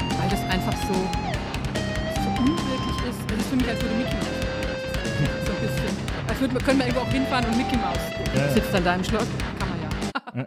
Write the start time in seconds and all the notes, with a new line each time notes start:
Already playing: F2 C3 F3 A#5
0.00 F2 C3, kick
0.10 F1 F2 C3 G5, snare, china
0.31 F1 F2 C3 F5, kick
0.42 F2 C3
0.51 F1 F2 C3 F5, kick, china
0.71 F1 F2 C3 F3 G#5, kick
0.82 F2 C3, kick
0.92 F1 F2 C3 F3, snare, china
1.13 F1 F2 C3, kick
1.24 F2 C3
1.34 C1 C2 G2 C3, kick, china
1.54 C1 C2 G2, kick
1.65 C2 G2, kick
1.75 C1 C2 G2 D#5, snare, china
1.95 C1 C2 G2, kick
2.06 C2 G2
2.16 C1 C2 G2 G5, kick, china
2.36 C1 C2 G2 C3 C6, kick
2.47 C2 G2, kick
2.57 C1 C2 G2 C3 C6, snare, china
2.78 C1 C2 G2, high tom
2.89 C2 G2, floor tom
2.98 C1 C2, kick, crash
3.09 C1 C2
3.19 C1 C2
3.29 G1 G2, kick
3.39 snare, crash
3.50 C1 C2
3.60 C1 C2, kick
3.64 C5
3.70 C1 C2
3.81 F1 F2, kick, crash
4.02 C1 C2 E5
4.11 E1 E2, kick
4.21 snare, crash
4.25 C5
4.42 C#1 C#2, kick
4.63 E1 E2, kick, crash
4.68 C5
4.74 muted distorted electric guitar stroke, muted picked electric bass stroke
4.84 C1 C2
4.94 G#1 G#2 C#5, kick
5.04 C1 C2, snare, crash
5.16 C1 C2
5.25 C#1 C#2 C5, kick
5.36 C1 C2
5.46 A#1 A#2, kick, crash
5.56 C1 C2
5.67 C1 C2
5.77 C1 C2, kick
5.87 C1 C2, snare, crash
5.99 C1 C2
6.08 C#1 C#2, kick
6.19 C1 C2
6.29 C1 C2, kick, crash
6.40 C1 C2
6.50 C1 C2
6.60 G1 G2, kick
6.69 snare, crash
6.81 C1 C2
6.90 C1 C2 E5, kick
7.02 C1 C2
7.11 F1 F2, kick, crash
7.32 C1 C2 F5
7.42 E1 E2, kick
7.49 G5, snare, crash
7.73 C#1 C#2, kick
7.92 E1 E5, kick, crash
7.96 E2
8.06 muted picked electric bass stroke, muted distorted electric guitar stroke
8.13 C1 C2 E5
8.26 G#1 G#2, kick
8.34 C1 C2 C5, snare, crash
8.47 C1 C2
8.57 C#1 C#2, kick
8.68 C1 C2
8.77 A#1 A#2, kick, crash
8.88 C1 C2
8.98 C1 C2
9.08 C1 C2, kick
9.19 C1 C2, snare, crash
9.29 C1 C2
9.40 C#1 C#2, kick
9.50 C1 C2
9.60 C1 C2, kick, crash
9.71 C1 C2
9.81 C1 C2
9.91 G1 G2, kick
10.01 snare, crash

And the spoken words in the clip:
weil das einfach so, so unwirklich ist. Es ist für mich, als würde Mickey Mouse wirklich existieren. So ein bisschen. Als würde, können wir irgendwo auch hinfahren und Mickey Mouse äh, sitzt dann da im Schloss. Ach, kann man ja.